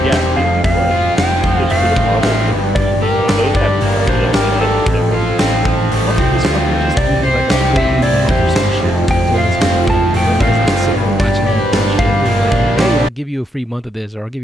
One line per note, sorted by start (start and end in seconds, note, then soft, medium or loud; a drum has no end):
0.00 0.38 C4 medium
0.00 0.38 E4 medium
0.00 0.38 G4 medium
0.00 0.11 C5 medium
0.00 0.40 C5 medium
0.12 0.34 E1 medium
0.12 0.38 C5 medium
0.12 snare loud
0.12 open hi-hat soft
0.36 0.60 F1 medium
0.36 0.63 F2 medium
0.36 0.64 F5 medium
0.64 1.09 F1 medium
0.64 1.96 F2 medium
0.64 1.17 F5 loud
0.64 kick loud
0.64 open hi-hat medium
0.91 2.21 F4 medium
1.17 1.40 F1 medium
1.17 1.95 C4 medium
1.17 1.60 G5 medium
1.17 snare loud
1.17 open hi-hat medium
1.44 1.66 F1 medium
1.44 2.50 F3 medium
1.44 kick medium
1.60 1.71 F5 medium
1.70 1.93 F1 medium
1.70 2.49 A3 medium
1.70 2.22 F5 medium
1.70 open hi-hat medium
1.96 2.18 A1 medium
1.96 2.49 C4 medium
1.96 kick medium
2.22 2.52 A1 medium
2.22 2.49 F4 medium
2.22 2.46 E5 medium
2.22 snare loud
2.22 open hi-hat medium
2.49 2.72 G1 medium
2.49 2.74 G2 medium
2.75 3.20 G1 medium
2.75 4.08 G2 medium
2.75 3.03 D5 loud
2.75 kick loud
2.75 open hi-hat soft
3.02 4.32 G4 medium
3.02 3.42 A#4 medium
3.28 3.51 G1 medium
3.28 4.06 D4 medium
3.28 snare loud
3.28 open hi-hat medium
3.42 3.57 A4 medium
3.54 3.77 G1 medium
3.54 4.87 G3 medium
3.54 4.08 D5 loud
3.54 kick medium
3.81 4.04 G1 medium
3.81 4.87 A#3 medium
3.81 open hi-hat medium
4.07 4.30 A#1 medium
4.07 4.59 D4 medium
4.07 4.33 C5 medium
4.07 kick medium
4.33 4.79 G#1 medium
4.33 4.86 G4 medium
4.33 4.60 A#4 medium
4.33 snare medium
4.33 open hi-hat medium
4.60 4.87 D4 medium
4.60 6.15 A4 medium
4.86 5.31 A1 medium
4.86 6.19 F2 medium
4.86 kick loud
4.86 open hi-hat medium
5.13 6.43 F4 medium
5.39 5.62 A1 medium
5.39 6.18 C4 medium
5.39 snare medium
5.39 open hi-hat medium
5.65 5.88 A1 medium
5.65 6.98 F3 medium
5.65 kick medium
5.92 6.15 A1 medium
5.92 6.97 A3 medium
5.92 open hi-hat medium
6.18 6.41 C2 medium
6.18 6.71 C4 medium
6.18 kick medium
6.44 6.90 D2 medium
6.44 6.98 F4 medium
6.44 snare loud
6.44 open hi-hat soft
6.71 7.50 C4 medium
6.95 7.41 C2 medium
6.95 7.23 C3 medium
6.95 8.29 C3 medium
6.95 7.23 E3 medium
6.95 7.23 G3 medium
6.95 7.23 C4 medium
6.95 7.21 E4 medium
6.95 7.22 D5 loud
6.95 kick loud
6.95 open hi-hat soft
7.23 7.49 G3 soft
7.23 7.50 C4 soft
7.23 7.50 E4 medium
7.23 8.54 C5 medium
7.23 7.78 C5 medium
7.49 7.72 C2 medium
7.49 7.76 C3 medium
7.49 7.77 E3 medium
7.49 7.77 G3 medium
7.49 7.76 C4 medium
7.49 7.75 E4 medium
7.49 8.28 G4 medium
7.49 snare loud
7.49 open hi-hat medium
7.76 7.99 C2 medium
7.76 8.01 G3 soft
7.76 8.82 C4 medium
7.76 8.02 C4 medium
7.76 8.03 E4 medium
7.76 8.02 E5 loud
7.76 kick medium
8.02 8.25 C2 medium
8.02 8.29 E3 medium
8.02 8.29 G3 medium
8.02 8.29 C4 medium
8.02 8.82 E4 medium
8.02 8.27 E4 medium
8.02 8.30 D5 loud
8.02 open hi-hat medium
8.28 8.52 E2 medium
8.28 8.56 G3 soft
8.28 8.56 C4 medium
8.28 8.55 E4 medium
8.28 8.82 G4 medium
8.28 8.79 C5 medium
8.28 kick medium
8.55 8.78 G1 medium
8.55 8.82 C3 medium
8.55 8.83 E3 medium
8.55 8.83 G3 medium
8.55 8.81 C4 medium
8.55 8.81 E4 medium
8.55 8.82 C5 medium
8.55 snare loud
8.55 open hi-hat medium
8.81 9.04 F1 medium
8.81 9.07 F2 medium
8.81 9.07 F3 soft
8.81 9.07 A3 soft
8.81 9.08 C4 medium
8.81 9.08 F4 soft
9.07 9.53 F1 medium
9.07 9.34 F2 medium
9.07 10.40 F2 medium
9.07 9.35 C3 medium
9.07 9.35 F3 medium
9.07 9.35 A3 medium
9.07 9.34 C4 medium
9.07 9.33 F4 medium
9.07 9.37 G5 loud
9.07 kick loud
9.07 open hi-hat medium
9.34 9.61 F3 soft
9.34 9.61 A3 medium
9.34 9.61 C4 soft
9.34 9.61 F4 medium
9.34 10.65 F4 medium
9.34 9.86 F5 medium
9.60 9.84 F1 medium
9.60 9.88 F2 medium
9.60 9.88 C3 medium
9.60 9.88 F3 medium
9.60 9.88 A3 medium
9.60 10.38 C4 medium
9.60 9.87 C4 medium
9.60 9.87 F4 medium
9.60 snare loud
9.60 open hi-hat medium
9.87 10.10 F1 medium
9.87 10.93 F3 medium
9.87 10.14 F3 soft
9.87 10.14 A3 medium
9.87 10.15 C4 medium
9.87 10.14 F4 medium
9.87 10.16 A5 loud
9.87 kick medium
10.14 10.36 F1 medium
10.14 10.41 F3 medium
10.14 10.93 A3 medium
10.14 10.41 A3 medium
10.14 10.41 C4 medium
10.14 10.40 G5 medium
10.14 open hi-hat medium
10.18 10.39 F4 medium
10.40 10.63 A1 medium
10.40 10.66 F3 soft
10.40 10.67 A3 soft
10.40 10.93 C4 medium
10.40 10.67 C4 soft
10.40 10.67 F4 medium
10.40 10.91 F5 medium
10.40 kick medium
10.66 10.89 F#1 loud
10.66 10.93 F2 medium
10.66 10.93 C3 medium
10.66 10.94 F3 medium
10.66 10.94 A3 medium
10.66 10.94 C4 medium
10.66 10.93 F4 medium
10.66 10.94 F4 medium
10.66 snare loud
10.66 open hi-hat medium
10.93 11.16 G1 medium
10.93 11.18 G2 medium
10.93 11.19 A#3 soft
10.93 11.19 D4 soft
10.93 11.20 G4 medium
10.97 11.19 G3 soft
11.19 11.64 G1 medium
11.19 11.46 G2 medium
11.19 12.52 G2 medium
11.19 11.46 D3 medium
11.19 11.46 G3 medium
11.19 11.47 A#3 medium
11.19 11.46 D4 medium
11.19 11.45 G4 medium
11.19 11.47 D5 medium
11.19 kick loud
11.19 open hi-hat medium
11.46 11.72 G3 soft
11.46 11.72 A#3 medium
11.46 11.73 D4 medium
11.46 11.73 G4 medium
11.46 12.77 G4 medium
11.46 12.00 C5 medium
11.73 11.95 G1 medium
11.73 11.99 G2 medium
11.73 11.99 D3 medium
11.73 11.99 G3 medium
11.73 11.99 A#3 medium
11.73 12.50 D4 medium
11.73 11.98 D4 loud
11.73 11.97 G4 medium
11.73 snare loud
11.73 open hi-hat medium
11.98 12.21 G1 medium
11.98 13.09 G3 medium
11.98 12.23 G3 soft
11.98 12.24 A#3 medium
11.98 12.24 D4 medium
11.98 12.25 G4 medium
11.98 12.81 F5 loud
11.98 kick medium
12.24 12.47 G1 medium
12.24 12.51 G3 medium
12.24 12.51 A#3 medium
12.24 13.09 A#3 medium
12.24 12.49 D4 medium
12.24 12.49 G4 medium
12.24 open hi-hat soft
12.50 12.74 A#1 medium
12.50 12.77 G3 soft
12.50 12.77 A#3 soft
12.50 12.78 D4 medium
12.50 13.03 D4 medium
12.50 12.77 G4 medium
12.50 kick medium
12.77 13.09 A#1 medium
12.77 13.04 G2 medium
12.77 13.04 D3 medium
12.77 13.05 G3 medium
12.77 13.05 A#3 medium
12.77 13.04 D4 medium
12.77 13.09 G4 medium
12.77 13.03 G4 medium
12.77 13.09 D5 medium
12.77 snare medium
12.77 open hi-hat medium
13.04 13.09 D4 medium
13.04 13.09 D4 soft
13.04 13.09 G4 soft